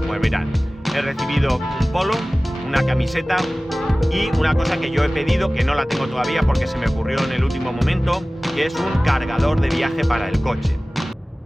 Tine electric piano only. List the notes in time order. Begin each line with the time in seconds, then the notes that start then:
Already playing: E3 C4 E4 A#4
0.23 D2
0.86 D2
1.19 F3
1.50 F2
1.81 A3
2.13 F2
2.44 F4
2.75 E3
3.39 E3
3.70 C4
4.03 E3
4.33 E4
4.65 E3
4.97 A#4
5.28 D2
5.91 D2
6.24 F3
6.56 F2
6.86 A3
7.19 F2
7.50 F4
7.81 E3
8.44 E3
8.76 C4
9.08 E3
9.38 E4
9.70 E3
10.02 A#4
10.33 D2
10.96 D2